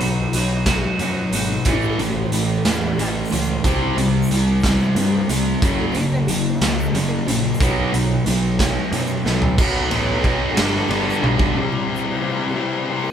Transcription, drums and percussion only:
0.00 closed hi-hat
0.33 closed hi-hat
0.66 kick, snare, closed hi-hat
0.99 closed hi-hat
1.33 closed hi-hat
1.65 kick, closed hi-hat
1.99 closed hi-hat
2.32 closed hi-hat
2.65 snare, closed hi-hat
2.99 closed hi-hat
3.32 closed hi-hat
3.64 kick, closed hi-hat
3.98 closed hi-hat
4.31 closed hi-hat
4.63 kick, snare, closed hi-hat
4.96 closed hi-hat
5.29 closed hi-hat
5.62 kick, closed hi-hat
5.95 closed hi-hat
6.28 closed hi-hat
6.61 snare, closed hi-hat
6.95 closed hi-hat
7.28 closed hi-hat
7.60 kick, closed hi-hat
7.94 closed hi-hat
8.26 closed hi-hat
8.59 kick, snare, closed hi-hat
8.93 closed hi-hat
9.26 snare
9.42 floor tom
9.58 kick, crash
9.91 ride
10.24 kick, ride
10.57 snare, ride
10.91 ride
11.24 high tom
11.39 kick

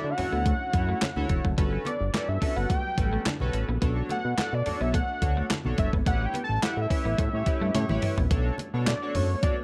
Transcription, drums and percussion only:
0.18 open hi-hat, low conga
0.46 kick, closed hi-hat, low conga
0.73 kick, closed hi-hat
1.02 snare, clap, closed hi-hat, high conga
1.16 high conga
1.29 kick, closed hi-hat
1.45 kick
1.58 kick, closed hi-hat, muted conga
1.85 closed hi-hat, muted conga
2.14 snare, clap, closed hi-hat, high conga
2.42 kick, open hi-hat
2.70 kick, closed hi-hat, muted conga, low conga
2.98 kick, closed hi-hat
3.26 snare, clap, closed hi-hat, high conga
3.40 high conga
3.53 closed hi-hat
3.82 kick, closed hi-hat, muted conga
4.09 closed hi-hat, muted conga
4.38 snare, clap, closed hi-hat, high conga
4.66 open hi-hat, low conga
4.94 kick, closed hi-hat, low conga
5.22 kick, closed hi-hat
5.50 snare, clap, closed hi-hat, high conga
5.65 high conga
5.78 kick, closed hi-hat
5.93 kick
6.06 kick, closed hi-hat, muted conga
6.34 closed hi-hat, muted conga
6.62 snare, clap, closed hi-hat, high conga
6.90 kick, open hi-hat
7.18 kick, closed hi-hat, muted conga, low conga
7.46 kick, closed hi-hat
7.75 snare, closed hi-hat, high conga
7.89 high tom, high conga
8.02 mid tom, open hi-hat
8.18 floor tom
8.31 kick, closed hi-hat, muted conga
8.58 closed hi-hat, muted conga
8.87 snare, clap, closed hi-hat, high conga
9.15 open hi-hat, low conga
9.43 kick, closed hi-hat, muted conga, low conga

